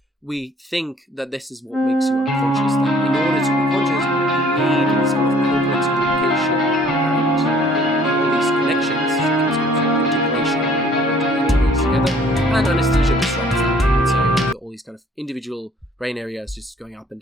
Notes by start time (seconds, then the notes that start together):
1.71 C4
2.27 C#3 C#4 F4 C5 F5 G#5
2.56 G#3
2.85 C4 D#4
3.14 F4
3.43 C#4
3.71 F4
4.00 C4 F4
4.28 F4
4.57 C#3 D#4
4.87 G#3
5.15 C#4
5.44 F4
5.73 C4 F4
6.01 F4
6.30 C4 D#4
6.59 D#4
6.73 F4
6.87 D#3 C#4 D#4 A#4 G#5
7.17 A#3
7.46 C#4 D#4
7.75 G#4
8.04 C#4 F4
8.32 G#4
8.61 C#4
8.90 G#4
9.19 D#3 D#4
9.47 A#3
9.76 C#4
10.05 G#4
10.34 C#4
10.63 G#4
10.92 C#4
11.20 G#4
11.49 C2 C3 E4 C5 G5, kick, closed hi-hat
11.78 G3 C4, closed hi-hat
11.93 A#1
12.06 A#3, snare, closed hi-hat
12.35 G1 E4, closed hi-hat
12.64 C2 A#3 E4, closed hi-hat
12.93 D4, kick, closed hi-hat
13.08 E4
13.22 A#3, snare, closed hi-hat
13.50 A#1 E4 F4, closed hi-hat
13.79 C2 C3 G4, kick, closed hi-hat
14.08 G3, closed hi-hat
14.23 A#1
14.37 A#3 G4, snare, closed hi-hat